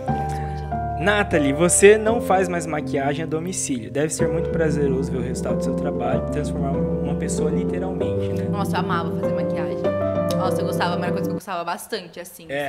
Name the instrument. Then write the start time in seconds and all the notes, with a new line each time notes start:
felt piano
0.08 D2 G5
0.71 A2 F5
1.34 D5
2.06 F2 C5
2.81 C3
4.19 D2 B4
4.37 A4
4.52 F3
4.71 E3
4.86 F3
5.01 A4
5.18 F3
5.34 G3
5.49 F3 C5
5.65 C4
5.81 F4
5.95 A4
6.04 E5
6.12 D2 D5
6.28 C4
6.44 F3
6.59 E3
6.74 F3 B4
6.91 A4
7.07 F3
7.23 G3
7.37 F3 A4
7.54 C4
7.68 F4
7.84 A4
8.00 G2 B4
8.17 G4
8.32 F3
8.45 E3
8.62 F3
8.77 G4
8.93 F3
9.08 G3
9.23 F3 C5
9.40 D4
9.54 F4
9.70 G4
9.84 G2 D5
10.01 D4 E5
10.15 F3 D5
10.30 E3 C5
10.45 F3 B4
10.60 G4
10.76 F3
10.92 G3
11.06 F3 B4
11.22 D4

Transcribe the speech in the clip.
Abraço, Ângela. Nathalie, você não faz mais maquiagem a domicílio. Deve ser muito prazeroso ver o resultado do seu trabalho transformar uma pessoa literalmente, né? Nossa, eu amava fazer maquiagem. Nossa, eu gostava, era uma coisa que eu gostava bastante, assim, É.